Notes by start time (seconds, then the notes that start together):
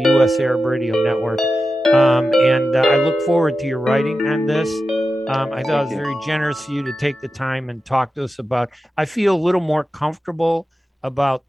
0.05 E4 C5
0.93 A4 C5
1.38 E5
1.85 E4 D5
2.33 C5
2.83 G#4 B4 D5
3.86 A3 A4
4.20 E4
4.55 A4
4.89 C#5
5.27 E5
5.65 A5
6.05 C#6
6.45 E6
6.86 A6